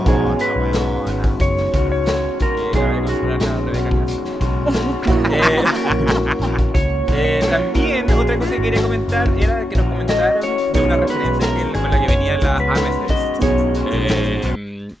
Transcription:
0.05 picked electric bass B1, clean electric guitar B2 D#3 G#3 C#4 F#4, synth keys B3 D#4 G#4, electric slide guitar G#4, kick, closed hi-hat
0.10 synth keys C#5
0.38 clean electric guitar D#3 G#3 C#4 F#4, electric slide guitar B4, closed hi-hat
0.56 picked electric bass B1
0.73 snare, closed hi-hat
1.05 picked electric bass G#1, clean electric guitar D#3 G#3 C#4 F#4, closed hi-hat
1.24 kick, closed hi-hat
1.40 picked electric bass F#1, electric slide guitar C#5, kick, closed hi-hat
1.57 snare
1.72 picked electric bass C#2, clean electric guitar D#3 G#3 C#4 F#4, kick, closed hi-hat
1.92 electric slide guitar C#5
2.05 clean electric guitar D#3 G#3 C#4 F#4, snare, closed hi-hat
2.39 clean electric guitar D#3 G#3 C#4 F#4, electric slide guitar A#4, kick, closed hi-hat
2.57 closed hi-hat
2.73 picked electric bass B1, clean electric guitar B2 D#3 G#3 C#4 F#4, synth keys B3 D#4 G#4, electric slide guitar G#4, kick, closed hi-hat
2.77 synth keys C#5
3.06 clean electric guitar D#3 G#3 C#4 F#4, electric slide guitar F#4, closed hi-hat
3.23 picked electric bass B1
3.40 picked electric bass A#1, snare, closed hi-hat
3.72 picked electric bass B1, clean electric guitar D#3 G#3 C#4 F#4, closed hi-hat
3.91 kick
4.08 closed hi-hat
4.25 snare
4.39 picked electric bass B1, clean electric guitar D#3 G#3 C#4 F#4, kick, closed hi-hat
4.73 clean electric guitar D#3 G#3 C#4 F#4, snare, closed hi-hat
5.05 picked electric bass A#1, clean electric guitar E3 A#3 C#4 F#4, synth keys A#3 E4 F#4, kick, closed hi-hat
5.10 synth keys C#5
5.39 clean electric guitar A#2 E3 A#3 C#4 F#4, electric slide guitar F#4, closed hi-hat
5.71 clean electric guitar E3 A#3 C#4 F#4, closed hi-hat
5.76 electric slide guitar A#4
5.90 picked electric bass A#1
6.08 snare, closed hi-hat
6.40 picked electric bass A#1, clean electric guitar E3 A#3 C#4 F#4, closed hi-hat
6.59 kick, closed hi-hat
6.74 picked electric bass C#2, electric slide guitar C#5, kick, closed hi-hat
7.08 picked electric bass B1, clean electric guitar E3 A#3 C#4 F#4, kick, closed hi-hat
7.24 electric slide guitar C#5
7.41 clean electric guitar E3 A#3 C#4 F#4, snare, closed hi-hat
7.73 clean electric guitar E3 A#3, synth keys A#3 E4 F#4, electric slide guitar A#4, kick, closed hi-hat
7.78 clean electric guitar C#4 F#4, synth keys C#5
8.08 picked electric bass A#1, clean electric guitar A#2 E3 A#3 C#4 F#4, electric slide guitar G#4, kick, closed hi-hat
8.41 clean electric guitar E3 A#3 C#4 F#4, electric slide guitar F#4, closed hi-hat
8.58 picked electric bass G#1
8.74 picked electric bass G#1, snare, closed hi-hat
9.08 picked electric bass F#1, clean electric guitar E3 A#3 C#4 F#4, closed hi-hat
9.26 kick
9.42 kick, closed hi-hat
9.74 picked electric bass A#1, clean electric guitar E3 A#3 C#4 F#4, kick, closed hi-hat
10.07 clean electric guitar E3 A#3 C#4 F#4, electric slide guitar D#5, snare, closed hi-hat
10.41 clean electric guitar E3 A#3 C#4 F#4, electric slide guitar C#5, closed hi-hat
10.58 closed hi-hat
10.73 picked electric bass B1, clean electric guitar B2 D#3 G#3 C#4, synth keys B3 D#4 G#4, electric slide guitar C#5, kick, closed hi-hat, shaker
10.78 clean electric guitar F#4, synth keys C#5
10.93 shaker
11.07 clean electric guitar D#3 G#3 C#4 F#4, electric slide guitar B4, closed hi-hat
11.25 picked electric bass B1, shaker
11.41 electric slide guitar A#4, snare, closed hi-hat, shaker
11.58 shaker
11.74 picked electric bass G#1, clean electric guitar D#3 G#3 C#4 F#4, electric slide guitar G#4, closed hi-hat
11.91 kick, closed hi-hat, shaker
12.08 picked electric bass F#1, electric slide guitar C#5, kick, closed hi-hat, shaker
12.25 shaker
12.40 picked electric bass C#2, clean electric guitar D#3 G#3 C#4, kick, closed hi-hat, shaker
12.45 clean electric guitar F#4
12.57 electric slide guitar B4, shaker
12.75 clean electric guitar D#3 G#3 C#4 F#4, snare, closed hi-hat, shaker
12.92 shaker
13.07 clean electric guitar D#3 G#3 C#4 F#4, electric slide guitar D#5, kick, closed hi-hat
13.25 shaker
13.39 picked electric bass B1, clean electric guitar B2 D#3 G#3 C#4, synth keys B3 D#4 G#4, electric slide guitar C#5, kick, closed hi-hat, shaker
13.43 clean electric guitar F#4, synth keys C#5
13.58 shaker
13.74 clean electric guitar D#3 G#3 C#4 F#4, closed hi-hat
13.91 picked electric bass B1, shaker
14.07 picked electric bass A#1, snare, closed hi-hat, shaker
14.24 shaker
14.41 picked electric bass B1, clean electric guitar D#3 G#3 C#4 F#4, closed hi-hat

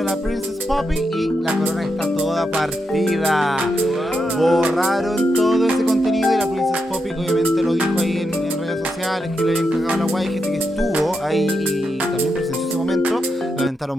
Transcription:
Already playing: marimba D4 B4, kalimba C5
0.08 kalimba D4 D5, maracas
0.25 marimba G4
0.43 kalimba G4, maracas
0.60 marimba B4, maracas
0.78 marimba E3, kalimba B4
0.95 kalimba E3 A4, maracas
1.13 marimba E4
1.30 kalimba B3
1.48 marimba G3 G4, clap, maracas
1.66 kalimba G3 B4, maracas
1.83 marimba B4, kalimba C5, clap
2.01 marimba D4 D5, kalimba C5, maracas
2.19 kalimba D4 D5, maracas
2.36 marimba G4 D5
2.54 kalimba G4, clap, maracas
2.72 marimba D5, maracas
2.89 marimba G3, kalimba A4
3.07 kalimba D4 C5, marimba G4, maracas
3.24 marimba G4, maracas
3.42 kalimba D4, clap
3.59 marimba F3 F4, clap, maracas
3.78 kalimba F3 A4, maracas
3.94 kalimba B4, clap
4.12 marimba C4 C5, kalimba B4, maracas
4.30 kalimba C4 C5, maracas
4.47 marimba F4 C5
4.64 kalimba F4, clap, maracas
4.82 marimba C5, maracas
5.00 marimba F3, kalimba G4
5.17 kalimba C4 B4, marimba F4, maracas
5.35 marimba F4, maracas
5.52 kalimba C4, clap
5.70 marimba C4 C5, clap, maracas
5.87 kalimba C4 E5, maracas
6.05 marimba E5, kalimba F5, clap
6.22 marimba G4 G5, kalimba F5, maracas
6.41 kalimba G4 G5, maracas
6.57 marimba C5 G5
6.75 kalimba C5, clap, maracas
6.93 marimba B4, maracas
7.10 marimba E3, kalimba F3
7.28 kalimba E3 A4, marimba E4, maracas
7.45 marimba E4, maracas
7.63 kalimba B3, clap
7.80 marimba G3 G4, clap, maracas
7.98 kalimba G3 B4, maracas
8.16 marimba B4, kalimba C5
8.33 marimba D4 D5, kalimba C5, maracas
8.50 kalimba D4 D5, clap, maracas
8.68 marimba G4 D5
8.86 kalimba G4, clap, maracas
9.03 marimba B4, maracas
9.20 marimba E3, kalimba F3
9.38 kalimba E3 A4, marimba E4, maracas
9.55 marimba E4, clap, maracas
9.73 kalimba B3, clap
9.90 marimba G3 G4, clap, maracas
10.07 kalimba G3 B4, maracas
10.25 marimba B4, kalimba C5, clap
10.43 marimba D4 D5, kalimba C5, maracas
10.60 kalimba D4 D5, maracas
10.78 marimba G4 D5
10.95 kalimba G4, clap, maracas
11.13 marimba D5, maracas
11.30 marimba G3, kalimba A4
11.48 kalimba D4 C5, marimba G4, maracas
11.66 marimba G4, maracas
11.84 kalimba D4, clap
12.01 marimba F3 F4, clap, maracas
12.18 kalimba F3 A4, maracas
12.35 marimba A4, kalimba B4, clap
12.53 marimba C4 C5, maracas
12.70 kalimba C4 C5, maracas
12.88 marimba F4 C5
13.05 kalimba F4, clap, maracas
13.23 marimba C5, maracas
13.41 marimba F3, kalimba G4
13.58 kalimba C4 B4, marimba F4, maracas

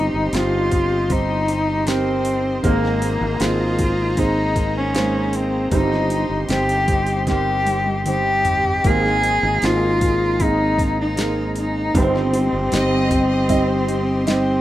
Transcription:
Already playing: felt piano G2 G3 C4 D#4 G4 C5, steel-string acoustic guitar G3 C4 D#4 G4, cello D#4, analog synth pad G4 C5 D#5 C6
0.14 fretless electric bass G1
0.32 fretless electric bass G1, steel-string acoustic guitar G3 C4 D#4 G4, felt piano G3 C4 D#4 G4 C5, cello F4, snare, open hi-hat
0.71 steel-string acoustic guitar G3 C4 D#4 G4, kick, open hi-hat
1.09 felt piano G3 C4 D#4 G4 C5, cello D#4, kick, open hi-hat
1.48 steel-string acoustic guitar G3 C4 D#4 G4, open hi-hat
1.87 steel-string acoustic guitar G3 C4 D#4 G4, felt piano G3 C4 D#4 G4 A#4, cello C4, snare, open hi-hat
2.25 open hi-hat
2.63 fretless electric bass G#1, felt piano G#2 D#3 A#3 C4 D#4 G#4 A#4, steel-string acoustic guitar G#3 C4 D#4 A#4, cello A#3, analog synth pad G#4 D#5 A#5, kick, open hi-hat
2.85 snare
3.02 steel-string acoustic guitar C4 D#4 A#4, open hi-hat
3.21 fretless electric bass G#1
3.40 fretless electric bass G#1, steel-string acoustic guitar G#3 C4 D#4 A#4, felt piano A#3 C4 D#4 G#4 C5, cello F4, snare, open hi-hat
3.79 steel-string acoustic guitar C4 D#4, kick, open hi-hat
4.17 felt piano A#3 C4 D#4 G#4 C5, cello D#4, kick, open hi-hat
4.56 steel-string acoustic guitar C4 D#4 A#4, kick, open hi-hat
4.77 cello C#4
4.94 steel-string acoustic guitar G#3 D#4 A#4, felt piano G#3 A#3 D#4 G#4 C5, snare, open hi-hat
5.33 cello C4, open hi-hat
5.71 fretless electric bass G1, steel-string acoustic guitar G2 D#3 G3 C4 D#4 G4, felt piano G2 G3 C4 D#4 G4 C5, cello D#4, analog synth pad G4 D#5 C6, kick, open hi-hat
5.93 snare
6.10 steel-string acoustic guitar G3 C4 D#4 G4, open hi-hat
6.30 fretless electric bass G1
6.48 fretless electric bass G1, steel-string acoustic guitar G3 C4 D#4 G4, felt piano G3 C4 D#4 G4 C5, cello G4, snare, open hi-hat
6.69 open hi-hat
6.87 steel-string acoustic guitar G3 C4 D#4 G4, kick, open hi-hat
7.07 open hi-hat
7.27 felt piano G3 C4 D#4 G4 A#4, cello G4, kick, snare, open hi-hat
7.66 steel-string acoustic guitar G3 C4 D#4 G4, open hi-hat, high tom
7.86 high tom
8.05 steel-string acoustic guitar G3 C4 D#4 G4, felt piano G3 C4 D#4 G4 C5, cello G4, open hi-hat, mid tom
8.45 floor tom, open hi-hat
8.65 floor tom
8.84 fretless electric bass G#1, felt piano G#2 D#3 A#3 C4 D#4 G#4 A#4, steel-string acoustic guitar G#3 C4 D#4 A#4, analog synth pad G#4 A#5, cello G#4, kick, open hi-hat
9.06 snare
9.22 steel-string acoustic guitar C4 D#4 A#4, open hi-hat
9.43 fretless electric bass G#1
9.62 fretless electric bass G#1, steel-string acoustic guitar G#3 C4 D#4 A#4, felt piano A#3 C4 D#4 G#4 C5, cello F4, snare, open hi-hat
10.00 steel-string acoustic guitar C4 D#4 A#4, kick, open hi-hat
10.40 felt piano A#3 C4 D#4 G#4 A#4, cello D#4, kick, open hi-hat
10.77 steel-string acoustic guitar C4 D#4 A#4, kick, open hi-hat
11.01 cello D#4
11.16 steel-string acoustic guitar G#3 C4 D#4 A#4, felt piano A#3 C4 D#4 G#4 A#4, snare, open hi-hat
11.56 cello D#4, open hi-hat
11.94 fretless electric bass G1, steel-string acoustic guitar G2 D#3 G3 C4 D#4 G4, felt piano G2 G3 C4 D#4 G4 B4, cello C4, analog synth pad G4 D#5 C6, kick, open hi-hat
12.02 felt piano C5
12.16 snare
12.32 steel-string acoustic guitar G3 C4 D#4 G4, open hi-hat
12.53 fretless electric bass G1
12.71 fretless electric bass G1, steel-string acoustic guitar G3 C4 D#4 G4, felt piano G3 C4 D#4 G4 C5, violin section D#5, snare, open hi-hat
13.10 steel-string acoustic guitar G3 C4 D#4 G4, kick, open hi-hat
13.29 violin section D#5
13.48 felt piano G3 C4 D#4 G4 D#5, kick, open hi-hat
13.68 violin section C5
13.87 steel-string acoustic guitar G3 C4 D#4 G4, open hi-hat
14.26 felt piano G3 C4 D#4 G4 D#5, steel-string acoustic guitar G3 C4 D#4 G4, cello C4, snare, open hi-hat

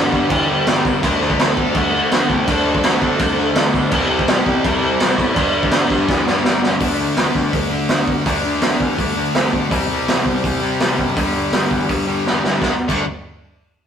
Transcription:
Already playing: distorted electric guitar G2 D3 G3, baritone saxophone G2, lead electric guitar F#4 F#5
0.12 baritone saxophone G2, distorted electric guitar G2 D3 G3, lead electric guitar F#4 F#5, kick
0.30 baritone saxophone E3, lead electric guitar G4 G5, kick, crash
0.50 baritone saxophone G2
0.67 baritone saxophone G3, snare, crash
0.85 baritone saxophone C3, kick
1.02 baritone saxophone D2, distorted electric guitar D3 A3 D4, kick, crash
1.22 baritone saxophone D2
1.30 kick
1.39 baritone saxophone D2, lead electric guitar A4 A5, snare, crash
1.56 distorted electric guitar D3 A3 D4, kick
1.75 baritone saxophone D2, lead electric guitar F#4 F#5, kick, crash
1.95 baritone saxophone D2
2.12 baritone saxophone D3, lead electric guitar F#4 F#5, snare, crash
2.30 baritone saxophone C2, lead electric guitar G4 G5, kick
2.47 baritone saxophone D2, distorted electric guitar D3 A3 D4, lead electric guitar A4, kick, crash
2.53 lead electric guitar A5
2.75 kick
2.83 baritone saxophone D2, snare, crash
3.02 baritone saxophone D2, distorted electric guitar D3 A3 D4, kick
3.19 baritone saxophone C3, kick, crash
3.38 baritone saxophone D2
3.55 baritone saxophone D3, snare, crash
3.74 baritone saxophone B2, kick
3.91 baritone saxophone C2, distorted electric guitar C3 G3 C4, kick, crash
4.10 baritone saxophone C2
4.19 kick
4.27 baritone saxophone C2, lead electric guitar G4 G5, snare, crash
4.46 baritone saxophone C2, distorted electric guitar C3 G3 C4, kick
4.64 baritone saxophone C2, lead electric guitar E4 E5, kick, crash
4.82 baritone saxophone C2
5.00 baritone saxophone C3, snare, crash
5.17 baritone saxophone A2, lead electric guitar E4 E5, kick
5.34 distorted electric guitar G2 D3, baritone saxophone G2, lead electric guitar D4 D5, kick, crash
5.39 distorted electric guitar G3
5.63 kick
5.71 baritone saxophone G2, snare, crash
5.90 baritone saxophone G2, distorted electric guitar G2 D3 G3, kick
6.09 baritone saxophone E3, kick, snare
6.27 baritone saxophone G2, snare
6.45 baritone saxophone G3, snare
6.63 baritone saxophone C#2, snare
6.80 baritone saxophone D2, distorted electric guitar D3 A3 D4, kick, open hi-hat
6.99 baritone saxophone D2
7.17 baritone saxophone D2, snare, open hi-hat
7.35 baritone saxophone D2, kick
7.53 baritone saxophone D2, kick, open hi-hat
7.70 baritone saxophone D3, distorted electric guitar D3 A3 D4
7.89 baritone saxophone D2, distorted electric guitar D3 A3 D4, snare, open hi-hat
8.08 kick
8.25 baritone saxophone D2, distorted electric guitar D3 A3 D4, kick, open hi-hat
8.45 baritone saxophone D2
8.62 baritone saxophone D3, snare, open hi-hat
8.80 baritone saxophone C2, kick
8.98 baritone saxophone D2, kick, open hi-hat
9.17 baritone saxophone D2, distorted electric guitar D3 A3 D4
9.35 baritone saxophone C2, distorted electric guitar D3 A3 D4, snare, open hi-hat
9.53 baritone saxophone D2, kick
9.70 baritone saxophone C2, distorted electric guitar C3 G3 C4, kick, open hi-hat
9.90 baritone saxophone C2
10.08 baritone saxophone C2, snare, open hi-hat
10.26 baritone saxophone C2, kick
10.44 baritone saxophone C2, kick, open hi-hat
10.60 baritone saxophone C3, distorted electric guitar C3 G3 C4
10.79 baritone saxophone C2, distorted electric guitar C3 G3 C4, snare, open hi-hat
10.98 baritone saxophone F#2, kick
11.16 distorted electric guitar G2 D3 G3, baritone saxophone G2, kick, open hi-hat
11.35 baritone saxophone G2
11.53 baritone saxophone G3, snare, open hi-hat
11.71 baritone saxophone E2, kick
11.89 baritone saxophone G2, kick, open hi-hat
12.06 baritone saxophone G2, distorted electric guitar G2 D3 G3
12.25 baritone saxophone E2, distorted electric guitar G2 D3 G3, snare
12.43 baritone saxophone E3, snare
12.61 baritone saxophone D2, distorted electric guitar D3 A3 D4, kick, snare
12.88 baritone saxophone D2, distorted electric guitar D3 A3 D4, kick, crash

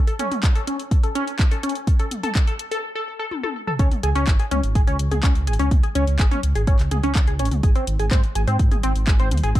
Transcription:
0.07 synth arpeggio sound A4, closed hi-hat
0.19 synth arpeggio sound C#4, closed hi-hat, mid tom
0.32 closed hi-hat, mid tom
0.43 kick, clap, closed hi-hat
0.55 synth arpeggio sound A4, closed hi-hat
0.67 synth arpeggio sound C#4, closed hi-hat
0.80 closed hi-hat
0.91 kick, closed hi-hat
1.03 synth arpeggio sound A4, closed hi-hat
1.15 synth arpeggio sound C#4, closed hi-hat
1.28 closed hi-hat
1.39 kick, clap, closed hi-hat
1.51 synth arpeggio sound A4, closed hi-hat
1.63 synth arpeggio sound C#4, closed hi-hat
1.69 closed hi-hat
1.75 closed hi-hat
1.87 kick, closed hi-hat
1.99 synth arpeggio sound A4, closed hi-hat
2.11 closed hi-hat, mid tom
2.23 synth arpeggio sound A4, closed hi-hat, mid tom
2.35 kick, clap, closed hi-hat
2.47 synth arpeggio sound A4, closed hi-hat
2.59 closed hi-hat
2.71 synth arpeggio sound A4, closed hi-hat
2.95 synth arpeggio sound A4
3.19 synth arpeggio sound A4
3.31 high tom
3.43 synth arpeggio sound A4, high tom
3.67 synth arpeggio sound A4, mid tom
3.79 detuned saw bass C#2, synth arpeggio sound C#4 C#5, kick, closed hi-hat
3.91 closed hi-hat, mid tom
4.03 detuned saw bass C#2, synth arpeggio sound G#4 G#5, closed hi-hat
4.15 detuned saw bass C#2, synth arpeggio sound C#4 C#5, closed hi-hat
4.27 detuned saw bass G#1, kick, clap, closed hi-hat
4.39 synth arpeggio sound G#4 G#5, closed hi-hat
4.51 detuned saw bass C#2, synth arpeggio sound C#4 C#5, closed hi-hat, mid tom
4.63 detuned saw bass G#1, closed hi-hat
4.75 detuned saw bass G#1, synth arpeggio sound G#4 G#5, kick, closed hi-hat
4.87 detuned saw bass C#2, synth arpeggio sound C#4 C#5, closed hi-hat
4.99 detuned saw bass C#2, closed hi-hat
5.11 detuned saw bass C#2, synth arpeggio sound G#4 G#5, closed hi-hat, mid tom
5.23 detuned saw bass C#2, synth arpeggio sound C#4 C#5, kick, clap, closed hi-hat
5.35 closed hi-hat
5.47 detuned saw bass G#1, synth arpeggio sound G#4 G#5, closed hi-hat
5.53 closed hi-hat
5.59 detuned saw bass C#2, synth arpeggio sound C#4 C#5, closed hi-hat
5.71 detuned saw bass C#2, kick, closed hi-hat, mid tom
5.83 synth arpeggio sound G#4 G#5, closed hi-hat
5.95 detuned saw bass C#2, synth arpeggio sound C#4 C#5, closed hi-hat
6.07 detuned saw bass C#2, closed hi-hat
6.19 detuned saw bass G#1, synth arpeggio sound G#4 G#5, kick, clap, closed hi-hat
6.31 synth arpeggio sound C#4 C#5, closed hi-hat, mid tom
6.43 detuned saw bass C#2, closed hi-hat
6.55 detuned saw bass G#1, synth arpeggio sound G#4 G#5, closed hi-hat
6.67 detuned saw bass G#1, synth arpeggio sound C#4 C#5, kick, closed hi-hat
6.79 detuned saw bass C#2, clap, closed hi-hat
6.91 detuned saw bass C#2, synth arpeggio sound G#4 G#5, closed hi-hat, mid tom
7.03 detuned saw bass C#2, synth arpeggio sound C#4 C#5, closed hi-hat
7.15 detuned saw bass C#2, kick, clap, closed hi-hat
7.27 synth arpeggio sound G#4 G#5, closed hi-hat
7.39 detuned saw bass G#1, synth arpeggio sound C#4 C#5, closed hi-hat
7.45 closed hi-hat
7.51 detuned saw bass C#2, closed hi-hat, mid tom
7.63 detuned saw bass G#1, synth arpeggio sound G#4 G#5, kick, closed hi-hat
7.75 synth arpeggio sound C4 C5, closed hi-hat
7.87 detuned saw bass G#1, closed hi-hat
7.99 detuned saw bass G#1, synth arpeggio sound G#4 G#5, closed hi-hat
8.11 detuned saw bass G#2, synth arpeggio sound C4 C5, kick, clap, closed hi-hat, mid tom
8.24 closed hi-hat
8.35 detuned saw bass G#1, synth arpeggio sound G#4 G#5, closed hi-hat
8.47 detuned saw bass G#2, synth arpeggio sound C4 C5, closed hi-hat
8.59 detuned saw bass G#2, kick, closed hi-hat
8.71 detuned saw bass G#1, synth arpeggio sound G#4 G#5, closed hi-hat, mid tom
8.83 detuned saw bass G#1, synth arpeggio sound C4 C5, closed hi-hat
8.96 detuned saw bass G#1, closed hi-hat
9.07 detuned saw bass G#1, synth arpeggio sound G#4 G#5, kick, clap, closed hi-hat
9.20 synth arpeggio sound C4 C5, closed hi-hat
9.31 detuned saw bass D#2, closed hi-hat, mid tom
9.37 closed hi-hat
9.43 detuned saw bass G#1, synth arpeggio sound G#4 G#5, closed hi-hat
9.55 detuned saw bass G#1, synth arpeggio sound C4 C5, kick, closed hi-hat

